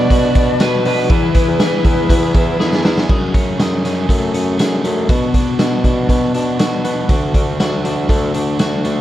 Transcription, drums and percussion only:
0.10 kick medium
0.10 closed hi-hat medium
0.35 kick loud
0.35 closed hi-hat medium
0.60 snare loud
0.60 closed hi-hat loud
0.85 open hi-hat medium
1.10 kick loud
1.10 closed hi-hat medium
1.35 kick medium
1.35 closed hi-hat medium
1.60 snare loud
1.60 closed hi-hat loud
1.85 kick medium
1.85 closed hi-hat medium
2.09 kick medium
2.09 closed hi-hat medium
2.34 kick medium
2.34 closed hi-hat medium
2.60 snare medium
2.73 snare medium
2.85 snare loud
2.97 snare loud
3.09 kick loud
3.09 crash medium
3.34 kick medium
3.34 closed hi-hat medium
3.60 snare loud
3.60 closed hi-hat medium
3.85 snare soft
3.85 closed hi-hat medium
4.09 kick medium
4.09 closed hi-hat medium
4.34 closed hi-hat medium
4.59 snare medium
4.59 closed hi-hat loud
4.85 closed hi-hat medium
5.09 kick loud
5.09 closed hi-hat medium
5.34 kick medium
5.34 closed hi-hat medium
5.59 snare loud
5.59 closed hi-hat medium
5.84 kick medium
5.84 closed hi-hat medium
6.09 kick medium
6.09 closed hi-hat medium
6.34 closed hi-hat medium
6.59 snare loud
6.59 closed hi-hat loud
6.85 closed hi-hat medium
7.09 kick loud
7.09 closed hi-hat medium
7.34 kick medium
7.34 closed hi-hat medium
7.60 snare loud
7.60 closed hi-hat medium
7.85 closed hi-hat medium
8.09 kick medium
8.09 closed hi-hat medium
8.34 closed hi-hat medium
8.59 snare loud
8.59 closed hi-hat loud
8.85 closed hi-hat medium

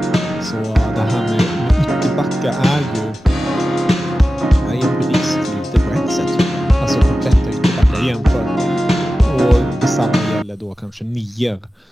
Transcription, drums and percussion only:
0.02 closed hi-hat medium
0.14 snare loud
0.45 closed hi-hat medium
0.64 closed hi-hat soft
0.76 kick loud
0.76 closed hi-hat medium
0.96 closed hi-hat soft
1.09 closed hi-hat medium
1.27 closed hi-hat medium
1.39 snare loud
1.70 kick medium
1.70 closed hi-hat medium
1.88 closed hi-hat medium
2.02 closed hi-hat medium
2.31 closed hi-hat medium
2.52 closed hi-hat medium
2.64 snare loud
2.82 closed hi-hat soft
2.94 closed hi-hat medium
3.14 closed hi-hat soft
3.26 kick loud
3.26 crash medium
3.46 closed hi-hat soft
3.59 closed hi-hat medium
3.77 closed hi-hat medium
3.89 snare loud
4.07 closed hi-hat soft
4.20 kick medium
4.20 closed hi-hat medium
4.38 closed hi-hat medium
4.51 kick medium
4.51 closed hi-hat loud
4.81 closed hi-hat medium
5.02 closed hi-hat medium
5.14 snare loud
5.32 closed hi-hat soft
5.44 closed hi-hat medium
5.64 closed hi-hat soft
5.76 kick loud
5.76 closed hi-hat medium
5.96 closed hi-hat soft
6.09 closed hi-hat medium
6.27 closed hi-hat medium
6.39 snare loud
6.70 kick loud
6.70 closed hi-hat medium
6.88 closed hi-hat medium
7.01 kick medium
7.01 closed hi-hat medium
7.21 closed hi-hat soft
7.31 kick medium
7.31 closed hi-hat medium
7.52 closed hi-hat medium
7.64 snare loud
7.82 kick loud
7.95 closed hi-hat medium
8.14 closed hi-hat soft
8.26 kick loud
8.26 closed hi-hat medium
8.59 closed hi-hat medium
8.77 closed hi-hat medium
8.89 snare loud
9.20 kick medium
9.20 closed hi-hat medium
9.38 closed hi-hat medium
9.51 kick medium
9.51 closed hi-hat medium
9.71 closed hi-hat soft
9.81 closed hi-hat medium
10.02 closed hi-hat medium
10.14 snare loud

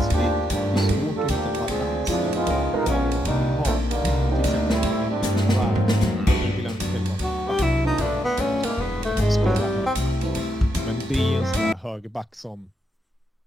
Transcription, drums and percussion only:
0.10 kick soft
0.10 ride medium
0.50 kick soft
0.50 hi-hat pedal medium
0.50 ride medium
0.76 snare medium
0.89 kick soft
0.89 ride medium
1.28 kick soft
1.28 hi-hat pedal medium
1.28 ride medium
1.55 ride soft
1.68 kick soft
1.68 ride medium
2.07 kick soft
2.07 hi-hat pedal medium
2.07 ride medium
2.33 ride soft
2.47 kick soft
2.47 ride medium
2.86 kick soft
2.86 hi-hat pedal medium
2.86 ride medium
3.11 ride soft
3.25 kick soft
3.25 ride medium
3.65 kick soft
3.65 hi-hat pedal medium
3.65 ride medium
3.91 ride medium
4.05 kick soft
4.05 ride medium
4.44 kick soft
4.44 hi-hat pedal medium
4.44 ride medium
4.70 snare medium
4.83 kick soft
4.83 ride medium
5.23 snare soft
5.23 hi-hat pedal medium
5.36 snare medium
5.49 snare medium
5.62 floor tom medium
5.76 floor tom medium
5.88 snare medium
6.01 snare soft
6.01 hi-hat pedal medium
6.27 kick medium
6.27 crash medium
6.41 kick soft
6.67 snare soft
6.80 kick soft
6.80 hi-hat pedal soft
6.80 ride medium
7.06 ride soft
7.19 kick soft
7.19 ride medium
7.58 kick soft
7.58 hi-hat pedal soft
7.58 ride medium
7.98 kick soft
7.98 ride medium
8.37 kick soft
8.37 hi-hat pedal medium
8.37 ride medium
8.63 ride medium
8.78 kick soft
9.03 ride soft
9.17 kick soft
9.17 hi-hat pedal medium
9.17 ride medium
9.56 kick soft
9.56 ride medium
9.95 kick soft
9.95 hi-hat pedal medium
9.95 ride medium
10.21 ride soft
10.35 kick soft
10.35 ride medium
10.61 kick medium
10.75 kick soft
10.75 hi-hat pedal medium
10.75 ride medium
11.00 ride soft
11.14 kick soft
11.14 ride medium
11.53 kick soft
11.53 hi-hat pedal medium
11.53 ride medium

